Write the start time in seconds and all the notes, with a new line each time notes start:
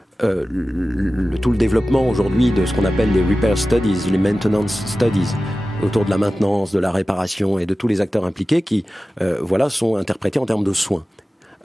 0.23 B1 B2
0.70 F#4
1.18 D#3
1.34 F#3
1.90 C#4
3.90 G1 A2
4.11 D3
4.22 G3
5.54 D4 G4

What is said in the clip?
tout le développement aujourd'hui de ce qu'on appelle les repair studies, les maintenance studies, autour de la maintenance, de la réparation et de tous les acteurs impliqués qui, voilà, sont interprétés en termes de soins.